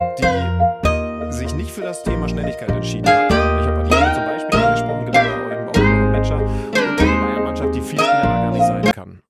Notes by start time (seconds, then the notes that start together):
Already playing: C5 F5
0.00 F4 A#4
0.22 F2 F4 A#4 D5 F5
0.60 F4 A#4 F5
0.83 D#2 F4 G4 A#4 D#5
1.21 F4 A#4 D#5
1.44 F4 G4 A#4 D#5
1.82 F4 A#4 D#5
2.06 A#1 F4 G4 A#4 D#5
2.43 F4 A#4 D#5
2.68 A#1 F4 G4 A#4 D#5
3.04 D4 G#4 A#4 F5
3.08 F4
3.29 D#2 A#3 F4 G4 A#4 D#5
3.67 F4 A#4 D#5
3.90 D#4 F4 G4 A#4 D#5 G5
4.28 F4 A#4 D#5
4.52 A#1 A#3 F4 G4 A#4 D#5 F5
4.89 F4 A#4 D#5
5.13 A#3 F4 G4 A#4 D#5
5.51 F4 A#4 D#5
5.74 G#1 G#3 C4 D#4 G4 G#4 C5 D#5
6.14 C4 G#4 D#5
6.37 C4 G4 G#4 D#5
6.73 G3 A#4
6.78 C4 D4
6.97 D#2 G#3 C4 D#4 G4 G#4 C5 D#5
7.36 C4 G#4 D#5
7.62 C4 G4 G#4 D#5
7.96 C4 D4 G#4 A#4 F5
8.23 A#1 F4 A#4 D5 F5
8.55 C4 F5
8.60 F4 A#4 D#5
8.83 A#3 F4 A#4 D5 F5
8.88 F4